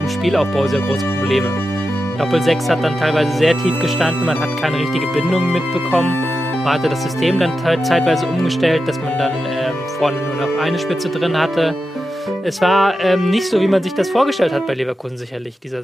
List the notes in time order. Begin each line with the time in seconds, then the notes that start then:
Already playing: G2 D5
0.03 B3 B4
0.20 E5
0.34 D4 G4 D5
0.65 B3 B4
0.95 D4 G4
1.26 B3 B4
1.57 D4 G4
1.88 B3 B4
2.18 B2 B3 G4 G5
2.48 D4 B4
2.64 F#5
2.79 B3 G4 G5
3.11 D4 B4
3.43 B3 G4 E6
3.74 D4 B4
4.03 B3 G4
4.35 D4 B4 D6
4.66 C3 C4 G4 C6
4.97 E4 C5
5.29 C4 G4
5.60 E4 C5
5.91 C4 G4 A5
6.23 E4 C5
6.53 C4 G4 G5
6.84 E4 C5
7.00 G5
7.14 C4 A4 A5
7.45 E4 C5 G5
7.76 C4 A4 F#5
8.06 E4 C5
8.23 E5
8.37 C4 A4 D5
8.68 E4 C5
9.00 C4 A4 F#5
9.32 E4 C5 E5
9.66 D3 D4 B4 D5
9.99 G4 D5
10.31 A4 B4
10.65 G4 D5
10.98 F#4 A4
11.31 D5
11.47 E4
11.62 D4 A4
11.95 C4 D5
12.26 G3 B4
12.58 A4
12.89 G4 D5 G5
13.37 F#4
13.52 D3 E4
13.68 C4
13.83 D4
13.99 F#4
14.14 G4 D5 G5
14.45 E4